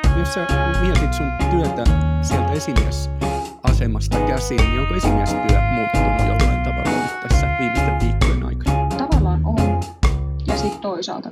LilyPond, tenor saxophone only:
\new Staff \with { instrumentName = "Tenor saxophone" } { \time 4/4 \key cis \mixolydian \tempo 4 = 66 cis'4 eis'8 r8 cis'8 cis'4 r8 | r8 b8 dis'8 eis'2 fis'8 | eis'4 r2. | }